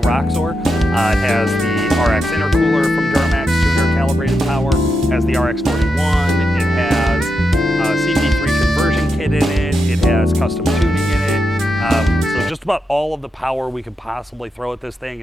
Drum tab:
HH |x-x-x-o-x-x-x-x-|x-x-x-o-x-x-x-o-|x-x-x-o-x-x-x-x-|x-x-x-o-x-x-x-o-|
SD |----o----o-oo-o-|----o------oo---|----o-------o---|----o----o--o-o-|
BD |o----o-o-----o--|o----o-o------o-|-----o-o-----o--|o----o-o-----o--|

HH |x-x-x-o-x-x-x-x-|
SD |----o-------o--o|
BD |o----o-o-----o--|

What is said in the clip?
Roxor. Uh, it has the RX intercooler from Duramax Tuner calibrated power, has the RX41, it has a CP3 conversion kit in it, it has custom tuning in it. Um, so just about all of the power we could possibly throw at this thing